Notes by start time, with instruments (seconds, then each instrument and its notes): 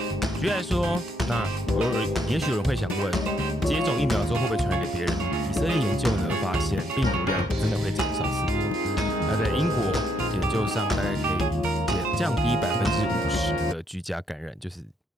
Already playing: french horn section C3 G#3 G4, reed electric piano G#3 D#4 G4 C5
0.00 clean electric guitar C5
0.10 fingered electric bass G1, muted clean electric guitar stroke, closed hi-hat
0.22 fingered electric bass G#1, kick, snare, clap, high conga
0.35 muted clean electric guitar stroke, closed hi-hat
0.47 clean electric guitar D#4 G4 C5, open hi-hat, low conga
0.59 muted clean electric guitar stroke, closed hi-hat
0.71 fingered electric bass G1, muted clean electric guitar stroke, kick, closed hi-hat
0.83 clean electric guitar D#4 G4 C5, closed hi-hat
0.95 muted clean electric guitar stroke, open hi-hat, muted conga
1.08 muted clean electric guitar stroke, closed hi-hat
1.20 fingered electric bass A#1, muted clean electric guitar stroke, kick, snare, clap, high conga
1.31 clean electric guitar D#4 G4 C5, closed hi-hat, high conga
1.44 fingered electric bass G1, clean electric guitar D#4 G4 C5, open hi-hat
1.56 muted clean electric guitar stroke, closed hi-hat
1.67 fingered electric bass G#1, reed electric piano G#3 D#4 G4 B4, muted clean electric guitar stroke, kick, closed hi-hat, muted conga
1.76 reed electric piano C5
1.81 clean electric guitar D#4 G4 D#5, snare, closed hi-hat
1.92 clean electric guitar D#4 G4 C5, open hi-hat, muted conga
2.04 fingered electric bass G1, muted clean electric guitar stroke, closed hi-hat
2.16 fingered electric bass G#1, kick, snare, clap, high conga
2.28 muted clean electric guitar stroke, closed hi-hat
2.41 clean electric guitar D#4 G4 C5, open hi-hat, low conga
2.52 muted clean electric guitar stroke, closed hi-hat
2.64 fingered electric bass G#1, kick, closed hi-hat
2.77 muted clean electric guitar stroke, closed hi-hat
2.90 clean electric guitar D#4 G4 C5, open hi-hat, muted conga
3.01 muted clean electric guitar stroke, closed hi-hat
3.13 reed electric piano G#3 D#4 G4 C#5, muted clean electric guitar stroke, kick, snare, clap, high conga
3.22 reed electric piano D#5, closed hi-hat, high conga
3.26 clean electric guitar D#4 G4 C5
3.37 fingered electric bass D2, clean electric guitar D#4 G4 C5, open hi-hat
3.50 muted clean electric guitar stroke, closed hi-hat
3.62 fingered electric bass D#2, french horn section C#3 G#3 F4, reed electric piano G3 D#4 F4 C#5, muted clean electric guitar stroke, kick, closed hi-hat, muted conga
3.68 reed electric piano G#3
3.74 clean electric guitar F4 G#4 C#5, closed hi-hat
3.85 clean electric guitar F4 G#4 C#5, open hi-hat, muted conga
3.98 fingered electric bass C#2, muted clean electric guitar stroke, closed hi-hat
4.10 fingered electric bass D#2, kick, snare, clap, high conga
4.22 muted clean electric guitar stroke, closed hi-hat
4.34 clean electric guitar F4 G#4 C#5, open hi-hat, low conga
4.47 muted clean electric guitar stroke, closed hi-hat
4.59 fingered electric bass C#2, muted clean electric guitar stroke, kick, closed hi-hat
4.71 clean electric guitar F4 G#4 C#5, closed hi-hat
4.83 muted clean electric guitar stroke, open hi-hat, muted conga
4.96 muted clean electric guitar stroke, closed hi-hat
5.08 fingered electric bass F2, muted clean electric guitar stroke, kick, snare, clap, high conga
5.20 clean electric guitar F4 G#4 C#5, closed hi-hat, high conga
5.32 fingered electric bass D2, clean electric guitar F4 G#4 C#5, open hi-hat
5.44 muted clean electric guitar stroke, closed hi-hat
5.56 fingered electric bass D#2, reed electric piano G#3 D#4 F4 C#5, french horn section G4, muted clean electric guitar stroke, kick, closed hi-hat, muted conga
5.69 clean electric guitar F4 G#4 D#5, snare, closed hi-hat
5.81 clean electric guitar F4 G#4 C#5, open hi-hat
5.92 fingered electric bass C#2, muted clean electric guitar stroke, closed hi-hat
6.05 fingered electric bass D#2, kick, snare, clap, high conga
6.18 muted clean electric guitar stroke, closed hi-hat
6.30 clean electric guitar F4 G#4 C#5, open hi-hat, low conga
6.42 muted clean electric guitar stroke, closed hi-hat
6.54 fingered electric bass D#2, clean electric guitar F4 G#4 C#5, kick, closed hi-hat
6.66 muted clean electric guitar stroke, closed hi-hat
6.78 muted clean electric guitar stroke, open hi-hat, muted conga, low conga
6.90 clean electric guitar F4 G#4 C#5, closed hi-hat
7.02 horn section F3 C#4 A#4, muted clean electric guitar stroke, kick, snare, high conga
7.14 clean electric guitar F4 G#4 C#5, high conga
7.26 fingered electric bass G1, horn section F3 C#4 A#4, clean electric guitar F4 G#4 C#5, mid tom
7.39 muted clean electric guitar stroke, floor tom
7.50 fingered electric bass G#1, french horn section C3 G#3 D#4, reed electric piano G#3 D#4 G4 C5, kick, crash, muted conga
7.64 snare, closed hi-hat
7.75 fingered electric bass G#1, open hi-hat
7.88 closed hi-hat
7.99 clean electric guitar G#4, kick, snare, clap, high conga
8.12 closed hi-hat
8.24 fingered electric bass C2, clean electric guitar G4, open hi-hat, low conga
8.36 closed hi-hat
8.48 fingered electric bass G#2, horn section D#3 C4 G#4, clean electric guitar F4, kick, closed hi-hat
8.60 closed hi-hat
8.71 open hi-hat, muted conga
8.85 fingered electric bass G2, closed hi-hat
8.97 fingered electric bass G#2, clean electric guitar D#4, kick, snare, clap, high conga
9.08 closed hi-hat, high conga
9.20 fingered electric bass D#2, open hi-hat, high conga
9.33 fingered electric bass G1, closed hi-hat
9.43 fingered electric bass G#1, reed electric piano G#3 D#4 G4 B4, french horn section A#3, kick, closed hi-hat, muted conga
9.52 reed electric piano C5
9.58 snare, closed hi-hat
9.70 fingered electric bass G#1, open hi-hat
9.83 closed hi-hat
9.94 kick, snare, clap, high conga
10.06 closed hi-hat
10.18 fingered electric bass A#1, clean electric guitar F4, open hi-hat, low conga
10.31 closed hi-hat
10.42 fingered electric bass C2, clean electric guitar G4, kick, closed hi-hat
10.54 closed hi-hat
10.67 open hi-hat, muted conga
10.71 clean electric guitar G4
10.76 clean electric guitar G#4, closed hi-hat
10.91 fingered electric bass G1, clean electric guitar F4, kick, snare, clap, high conga
11.02 closed hi-hat, high conga
11.15 fingered electric bass D2, open hi-hat, high conga
11.24 clean electric guitar G4, closed hi-hat
11.38 fingered electric bass D#2, french horn section C#3 G#3 F4, reed electric piano G3 D#4 F4 C#5, clean electric guitar G#4, kick, closed hi-hat, muted conga
11.45 reed electric piano G#3
11.52 closed hi-hat
11.63 fingered electric bass D#2, clean electric guitar A#4, open hi-hat, muted conga
11.76 closed hi-hat
11.88 clean electric guitar G#4, kick, snare, clap, high conga
12.01 clean electric guitar C5, closed hi-hat
12.13 fingered electric bass G#2, open hi-hat, low conga
12.21 clean electric guitar A#4
12.25 closed hi-hat
12.37 fingered electric bass D#3, horn section F3 C#4 A#4, clean electric guitar G#4, kick, closed hi-hat
12.49 closed hi-hat
12.62 open hi-hat, muted conga
12.70 clean electric guitar G#4, closed hi-hat
12.75 fingered electric bass A#2
12.86 fingered electric bass D#3, clean electric guitar C5, kick, snare, clap, high conga
12.97 closed hi-hat, high conga
13.03 clean electric guitar A#4
13.09 fingered electric bass A#2, open hi-hat, high conga
13.22 fingered electric bass D2, closed hi-hat
13.34 fingered electric bass D#2, reed electric piano G#3 D#4 F4 C#5, kick, closed hi-hat, muted conga
13.46 closed hi-hat
13.57 fingered electric bass D#2, open hi-hat
13.70 closed hi-hat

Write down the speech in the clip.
举例来说，那有也许有人会想问，接种疫苗之后会不会传染给别人？以色列研究呢发现，病毒量真的会减少四点五。那在英国。研究上大概可以减降低百分之五十的居家感染，就是